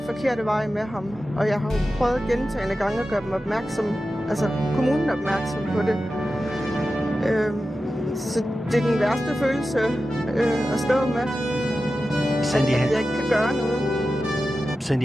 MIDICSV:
0, 0, Header, 1, 7, 480
1, 0, Start_track
1, 0, Key_signature, 2, "major"
1, 0, Tempo, 896861
1, 909, Time_signature, 4, 2, 24, 8
1, 2336, Tempo, 858369
1, 8152, End_track
2, 0, Start_track
2, 0, Title_t, "Trumpet section"
2, 0, Program_c, 0, 61
2, 0, Note_on_c, 0, 74, 92
2, 397, Note_off_c, 0, 74, 0
2, 907, Note_on_c, 0, 66, 107
2, 1127, Note_off_c, 0, 66, 0
2, 1141, Note_on_c, 0, 69, 92
2, 1362, Note_off_c, 0, 69, 0
2, 1374, Note_on_c, 0, 69, 105
2, 1523, Note_off_c, 0, 69, 0
2, 1535, Note_on_c, 0, 73, 106
2, 1683, Note_off_c, 0, 73, 0
2, 1696, Note_on_c, 0, 71, 86
2, 1854, Note_off_c, 0, 71, 0
2, 1855, Note_on_c, 0, 69, 106
2, 2316, Note_off_c, 0, 69, 0
2, 2338, Note_on_c, 0, 74, 104
2, 2800, Note_off_c, 0, 74, 0
2, 2820, Note_on_c, 0, 74, 113
2, 3045, Note_off_c, 0, 74, 0
2, 3060, Note_on_c, 0, 78, 102
2, 3301, Note_on_c, 0, 74, 118
2, 3303, Note_off_c, 0, 78, 0
2, 4479, Note_off_c, 0, 74, 0
2, 4739, Note_on_c, 0, 64, 123
2, 4965, Note_off_c, 0, 64, 0
2, 4978, Note_on_c, 0, 68, 120
2, 5206, Note_off_c, 0, 68, 0
2, 5220, Note_on_c, 0, 68, 107
2, 5294, Note_off_c, 0, 68, 0
2, 5381, Note_on_c, 0, 71, 113
2, 5455, Note_off_c, 0, 71, 0
2, 5543, Note_on_c, 0, 69, 116
2, 5616, Note_off_c, 0, 69, 0
2, 5708, Note_on_c, 0, 68, 127
2, 6165, Note_off_c, 0, 68, 0
2, 6187, Note_on_c, 0, 71, 125
2, 6638, Note_off_c, 0, 71, 0
2, 6659, Note_on_c, 0, 71, 127
2, 6880, Note_off_c, 0, 71, 0
2, 6893, Note_on_c, 0, 74, 127
2, 7117, Note_off_c, 0, 74, 0
2, 7134, Note_on_c, 0, 71, 127
2, 7832, Note_off_c, 0, 71, 0
2, 7851, Note_on_c, 0, 74, 127
2, 8076, Note_off_c, 0, 74, 0
2, 8092, Note_on_c, 0, 74, 117
2, 8152, Note_off_c, 0, 74, 0
2, 8152, End_track
3, 0, Start_track
3, 0, Title_t, "French horn section"
3, 0, Program_c, 1, 60
3, 0, Note_on_c, 1, 57, 60
3, 0, Note_on_c, 1, 62, 65
3, 374, Note_off_c, 1, 57, 0
3, 374, Note_off_c, 1, 62, 0
3, 418, Note_on_c, 1, 59, 67
3, 648, Note_off_c, 1, 59, 0
3, 670, Note_on_c, 1, 57, 71
3, 910, Note_off_c, 1, 57, 0
3, 1855, Note_on_c, 1, 62, 82
3, 2080, Note_off_c, 1, 62, 0
3, 2095, Note_on_c, 1, 64, 81
3, 2320, Note_off_c, 1, 64, 0
3, 2338, Note_on_c, 1, 66, 76
3, 2565, Note_off_c, 1, 66, 0
3, 2574, Note_on_c, 1, 62, 95
3, 3279, Note_off_c, 1, 62, 0
3, 3297, Note_on_c, 1, 66, 82
3, 3525, Note_off_c, 1, 66, 0
3, 3541, Note_on_c, 1, 64, 80
3, 3782, Note_on_c, 1, 62, 88
3, 3783, Note_off_c, 1, 64, 0
3, 4239, Note_off_c, 1, 62, 0
3, 4264, Note_on_c, 1, 66, 90
3, 4487, Note_off_c, 1, 66, 0
3, 4493, Note_on_c, 1, 57, 102
3, 4734, Note_on_c, 1, 59, 95
3, 4738, Note_off_c, 1, 57, 0
3, 5198, Note_off_c, 1, 59, 0
3, 5219, Note_on_c, 1, 64, 93
3, 5684, Note_off_c, 1, 64, 0
3, 5702, Note_on_c, 1, 62, 91
3, 5929, Note_off_c, 1, 62, 0
3, 5942, Note_on_c, 1, 61, 97
3, 6113, Note_off_c, 1, 61, 0
3, 6181, Note_on_c, 1, 59, 90
3, 6635, Note_off_c, 1, 59, 0
3, 6658, Note_on_c, 1, 62, 115
3, 7112, Note_off_c, 1, 62, 0
3, 7122, Note_on_c, 1, 64, 99
3, 7366, Note_on_c, 1, 66, 106
3, 7368, Note_off_c, 1, 64, 0
3, 7610, Note_off_c, 1, 66, 0
3, 7611, Note_on_c, 1, 67, 116
3, 8071, Note_off_c, 1, 67, 0
3, 8089, Note_on_c, 1, 59, 101
3, 8152, Note_off_c, 1, 59, 0
3, 8152, End_track
4, 0, Start_track
4, 0, Title_t, "Timpani"
4, 0, Program_c, 2, 47
4, 18, Note_on_c, 2, 50, 36
4, 57, Note_off_c, 2, 50, 0
4, 105, Note_on_c, 2, 50, 38
4, 140, Note_off_c, 2, 50, 0
4, 146, Note_on_c, 2, 50, 41
4, 181, Note_off_c, 2, 50, 0
4, 187, Note_on_c, 2, 50, 43
4, 220, Note_off_c, 2, 50, 0
4, 227, Note_on_c, 2, 50, 49
4, 260, Note_off_c, 2, 50, 0
4, 267, Note_on_c, 2, 50, 45
4, 300, Note_off_c, 2, 50, 0
4, 306, Note_on_c, 2, 50, 58
4, 342, Note_off_c, 2, 50, 0
4, 349, Note_on_c, 2, 50, 57
4, 389, Note_off_c, 2, 50, 0
4, 395, Note_on_c, 2, 50, 60
4, 428, Note_off_c, 2, 50, 0
4, 434, Note_on_c, 2, 50, 55
4, 474, Note_off_c, 2, 50, 0
4, 480, Note_on_c, 2, 50, 59
4, 513, Note_off_c, 2, 50, 0
4, 520, Note_on_c, 2, 50, 73
4, 552, Note_off_c, 2, 50, 0
4, 559, Note_on_c, 2, 50, 74
4, 594, Note_off_c, 2, 50, 0
4, 601, Note_on_c, 2, 50, 82
4, 637, Note_off_c, 2, 50, 0
4, 644, Note_on_c, 2, 50, 86
4, 678, Note_off_c, 2, 50, 0
4, 684, Note_on_c, 2, 50, 83
4, 722, Note_off_c, 2, 50, 0
4, 728, Note_on_c, 2, 50, 93
4, 763, Note_off_c, 2, 50, 0
4, 769, Note_on_c, 2, 50, 94
4, 802, Note_off_c, 2, 50, 0
4, 809, Note_on_c, 2, 50, 90
4, 842, Note_off_c, 2, 50, 0
4, 848, Note_on_c, 2, 50, 91
4, 892, Note_off_c, 2, 50, 0
4, 4739, Note_on_c, 2, 50, 116
4, 5443, Note_off_c, 2, 50, 0
4, 6660, Note_on_c, 2, 50, 104
4, 7351, Note_off_c, 2, 50, 0
4, 8152, End_track
5, 0, Start_track
5, 0, Title_t, "Trombone section"
5, 0, Program_c, 3, 61
5, 0, Note_on_c, 3, 50, 81
5, 0, Note_on_c, 3, 54, 66
5, 710, Note_off_c, 3, 54, 0
5, 711, Note_off_c, 3, 50, 0
5, 898, Note_on_c, 3, 42, 90
5, 1122, Note_off_c, 3, 42, 0
5, 1148, Note_on_c, 3, 45, 91
5, 1365, Note_off_c, 3, 45, 0
5, 1385, Note_on_c, 3, 45, 75
5, 1455, Note_off_c, 3, 45, 0
5, 1548, Note_on_c, 3, 49, 81
5, 1617, Note_off_c, 3, 49, 0
5, 1698, Note_on_c, 3, 47, 69
5, 1844, Note_off_c, 3, 47, 0
5, 1850, Note_on_c, 3, 45, 93
5, 2314, Note_off_c, 3, 45, 0
5, 2331, Note_on_c, 3, 50, 112
5, 2796, Note_off_c, 3, 50, 0
5, 2828, Note_on_c, 3, 50, 112
5, 3050, Note_off_c, 3, 50, 0
5, 3055, Note_on_c, 3, 54, 106
5, 3284, Note_off_c, 3, 54, 0
5, 3308, Note_on_c, 3, 50, 114
5, 4482, Note_off_c, 3, 50, 0
5, 4737, Note_on_c, 3, 47, 92
5, 4739, Note_on_c, 3, 59, 92
5, 5200, Note_off_c, 3, 47, 0
5, 5201, Note_off_c, 3, 59, 0
5, 5223, Note_on_c, 3, 59, 84
5, 5226, Note_on_c, 3, 47, 91
5, 5686, Note_off_c, 3, 59, 0
5, 5687, Note_off_c, 3, 47, 0
5, 5709, Note_on_c, 3, 47, 98
5, 5709, Note_on_c, 3, 59, 93
5, 6165, Note_off_c, 3, 47, 0
5, 6165, Note_off_c, 3, 59, 0
5, 6182, Note_on_c, 3, 47, 100
5, 6184, Note_on_c, 3, 59, 96
5, 6405, Note_off_c, 3, 47, 0
5, 6406, Note_off_c, 3, 59, 0
5, 6417, Note_on_c, 3, 56, 92
5, 6418, Note_on_c, 3, 49, 93
5, 6641, Note_off_c, 3, 49, 0
5, 6651, Note_on_c, 3, 55, 108
5, 6653, Note_on_c, 3, 50, 108
5, 6657, Note_off_c, 3, 56, 0
5, 7120, Note_off_c, 3, 50, 0
5, 7121, Note_off_c, 3, 55, 0
5, 7127, Note_on_c, 3, 50, 101
5, 7128, Note_on_c, 3, 55, 110
5, 8068, Note_off_c, 3, 50, 0
5, 8068, Note_off_c, 3, 55, 0
5, 8095, Note_on_c, 3, 50, 110
5, 8097, Note_on_c, 3, 55, 107
5, 8152, Note_off_c, 3, 50, 0
5, 8152, Note_off_c, 3, 55, 0
5, 8152, End_track
6, 0, Start_track
6, 0, Title_t, "Tuba"
6, 0, Program_c, 4, 58
6, 0, Note_on_c, 4, 38, 68
6, 712, Note_off_c, 4, 38, 0
6, 910, Note_on_c, 4, 30, 77
6, 1128, Note_off_c, 4, 30, 0
6, 1145, Note_on_c, 4, 33, 88
6, 1364, Note_off_c, 4, 33, 0
6, 1381, Note_on_c, 4, 33, 83
6, 1452, Note_off_c, 4, 33, 0
6, 1538, Note_on_c, 4, 37, 84
6, 1684, Note_off_c, 4, 37, 0
6, 1696, Note_on_c, 4, 35, 65
6, 1767, Note_off_c, 4, 35, 0
6, 1854, Note_on_c, 4, 33, 82
6, 2316, Note_off_c, 4, 33, 0
6, 2339, Note_on_c, 4, 38, 109
6, 2800, Note_off_c, 4, 38, 0
6, 2824, Note_on_c, 4, 38, 99
6, 3047, Note_off_c, 4, 38, 0
6, 3065, Note_on_c, 4, 42, 101
6, 3289, Note_off_c, 4, 42, 0
6, 3306, Note_on_c, 4, 38, 101
6, 4482, Note_off_c, 4, 38, 0
6, 4740, Note_on_c, 4, 38, 98
6, 6637, Note_off_c, 4, 38, 0
6, 6661, Note_on_c, 4, 38, 106
6, 8152, Note_off_c, 4, 38, 0
6, 8152, End_track
7, 0, Start_track
7, 0, Title_t, "Drums"
7, 910, Note_on_c, 9, 35, 78
7, 910, Note_on_c, 9, 49, 66
7, 964, Note_off_c, 9, 35, 0
7, 964, Note_off_c, 9, 49, 0
7, 8152, End_track
0, 0, End_of_file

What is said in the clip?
forkerte vej med ham. Og jeg har jo prøvet gentagende gange at gøre dem opmærksom, altså kommunen opmærksom på det. Øhm, så det er den værste følelse øh, at stå med. Sandy, at, at jeg ikke kan gøre noget. Sandy